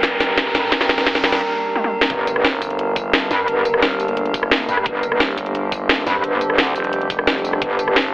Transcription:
Already playing: wobble bass G1, synth drone G3 D4 A4 A#4, ambient pad A#3 D4 G4 G5, riser
0.03 kick, snare, closed hi-hat
0.20 snare, closed hi-hat, tambourine
0.38 kick, snare, closed hi-hat
0.55 wobble bass G2, snare, closed hi-hat, tambourine
0.72 wobble bass G1, kick, snare, closed hi-hat
0.81 snare
0.89 snare, closed hi-hat, tambourine
0.98 snare
1.06 wobble bass G2, kick, snare, closed hi-hat
1.15 snare
1.24 snare, closed hi-hat, tambourine
1.32 snare, closed hi-hat
1.76 high tom
1.84 high tom
2.01 snare
2.10 wobble bass G1, synth drone G3 D4 A4 A#4, ambient pad D4, kick, closed hi-hat, impact
2.27 closed hi-hat, tambourine
2.32 ambient pad A#3
2.36 ambient pad G4, cross-stick
2.44 fm bass G1, snare, closed hi-hat
2.62 kick, closed hi-hat, tambourine
2.70 closed hi-hat
2.79 closed hi-hat
2.96 kick, closed hi-hat, tambourine
3.13 snare, closed hi-hat
3.31 wobble bass G2, snare, closed hi-hat, tambourine
3.48 wobble bass G1, closed hi-hat
3.65 closed hi-hat, tambourine
3.74 cross-stick
3.82 fm bass G1, snare, closed hi-hat
3.91 closed hi-hat
4.00 closed hi-hat, tambourine
4.08 closed hi-hat
4.17 closed hi-hat
4.26 closed hi-hat
4.34 kick, closed hi-hat, tambourine
4.43 cross-stick
4.51 snare, closed hi-hat
4.60 cross-stick
4.69 wobble bass G2, closed hi-hat, tambourine
4.77 cross-stick
4.86 wobble bass G1, synth drone C5, kick, closed hi-hat
5.03 closed hi-hat, tambourine
5.12 cross-stick
5.20 fm bass G1, snare, closed hi-hat
5.38 kick, closed hi-hat, tambourine
5.46 closed hi-hat
5.55 closed hi-hat
5.72 kick, closed hi-hat, tambourine
5.89 snare, closed hi-hat
6.07 wobble bass G2, snare, closed hi-hat, tambourine
6.24 wobble bass G1, closed hi-hat
6.41 closed hi-hat, tambourine
6.50 cross-stick
6.58 fm bass D2, snare, closed hi-hat
6.67 closed hi-hat
6.76 fm bass F1, closed hi-hat, tambourine
6.84 closed hi-hat
6.93 closed hi-hat
7.01 closed hi-hat
7.10 kick, closed hi-hat, tambourine
7.19 cross-stick
7.27 snare, closed hi-hat
7.36 cross-stick
7.45 closed hi-hat, tambourine
7.53 cross-stick
7.62 wobble bass G1, synth drone A#4, kick, closed hi-hat
7.79 closed hi-hat, tambourine
7.83 ambient pad A5
7.88 cross-stick
7.96 fm bass G1, snare, closed hi-hat

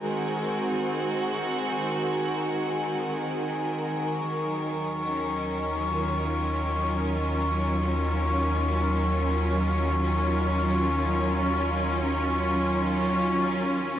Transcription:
Already playing: string section D#3 G#3 C4 F#4 A#4, glass harmonica G#5
4.02 analog synth bass D#2, glass harmonica C#6
4.42 string section F#3
5.06 string section C#4
5.84 string section F4

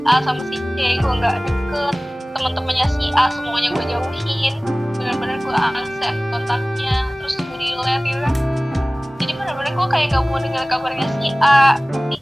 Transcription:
Already playing: tine electric piano C4 A4
0.11 bass clarinet D3, tenor saxophone G4, snare, shaker
0.38 tine electric piano A3 F4, shaker
0.56 bass clarinet E2, closed hi-hat, shaker
0.85 bass clarinet F2
0.97 bass clarinet G2, felt piano G3 F4 A4, kick
1.02 tenor saxophone F4, felt piano A#4, shaker
1.29 shaker
1.43 felt piano G3 F4 A4
1.48 felt piano A#4, kick, closed hi-hat, shaker
1.75 shaker
1.92 tenor saxophone C4, snare, shaker
2.20 shaker
2.38 bass clarinet F2, closed hi-hat, shaker
2.83 bass clarinet F2, tenor saxophone D4, kick, shaker
3.12 shaker
3.31 closed hi-hat, shaker
3.70 bass clarinet F2, felt piano F3 D#4 G4
3.75 tenor saxophone F4, felt piano A4 D5, snare, shaker
4.03 shaker
4.19 bass clarinet A2, closed hi-hat, shaker
4.50 shaker
4.63 felt piano A#2 G3 C4, bass clarinet A#2, tenor saxophone G4, shaker
4.68 felt piano D4
4.94 shaker
5.06 felt piano A#2 G3
5.11 felt piano C4 D4, closed hi-hat, shaker
5.40 shaker
5.57 snare, shaker
5.85 shaker
6.02 bass clarinet A2, closed hi-hat, shaker
6.47 bass clarinet A2, shaker
6.76 shaker
6.91 kick, closed hi-hat, shaker
7.39 tenor saxophone F4, snare, shaker
7.66 shaker
7.83 bass clarinet A#2, closed hi-hat, shaker
8.12 shaker
8.26 felt piano C3 A#3, bass clarinet C3, kick, shaker
8.30 felt piano D4 E4, tenor saxophone E4
8.56 shaker
8.71 felt piano C3 A#3 D4, closed hi-hat, shaker
8.75 felt piano G4, kick
9.03 shaker
9.20 tenor saxophone C4, snare, shaker
9.48 shaker
9.65 bass clarinet A#2, closed hi-hat, shaker
10.10 bass clarinet A#2, tenor saxophone E4, kick, shaker
10.39 shaker
10.58 closed hi-hat, shaker
10.98 felt piano C#3 G3
11.02 bass clarinet C#3, felt piano A#3 E4, tenor saxophone E4, snare, shaker
11.29 shaker
11.46 bass clarinet C3, closed hi-hat, shaker
11.76 shaker
11.89 felt piano D3 A3, bass clarinet D3
11.93 felt piano C4 F4, tenor saxophone F4, shaker

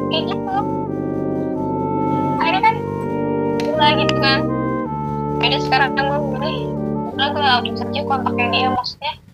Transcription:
Already playing: tuba G1, trombone G3, euphonium A#3, french horn section D4, flugelhorn C5
0.18 flugelhorn A#4
0.50 tuba G1, trombone F#3, euphonium C4, french horn section D#4
0.55 flugelhorn A4
0.86 trombone F#3, euphonium C4, french horn section D#4, flugelhorn G4
1.55 tuba G1, flugelhorn A4
1.90 trombone F#3, euphonium C4, french horn section D#4
2.59 tuba G1, flugelhorn A#4
2.96 trombone G3, euphonium A#3, french horn section D4
3.74 tuba C2, trombone G3, euphonium A#3, french horn section D#4, flugelhorn D#5
4.12 trombone G3, euphonium A#3, french horn section D#4
4.48 flugelhorn C5
4.86 tuba D2, flugelhorn A4
5.23 trombone F#3, euphonium A3, french horn section D4
5.98 tuba D2
6.18 flugelhorn A#4
6.36 trombone F#3, euphonium A3, french horn section D4, flugelhorn C5
6.58 flugelhorn A#4
6.77 flugelhorn G4
6.95 flugelhorn A4
7.11 tuba G2, trombone G3, euphonium A#3, french horn section D4, flugelhorn G4
7.51 trombone A3
7.90 trombone A#3
8.31 flugelhorn C5

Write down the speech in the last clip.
kayak gitu. Hmm. akhirnya kan gila gitu kan beda sekarang gue milih udah gue hapus aja kontaknya dia maksudnya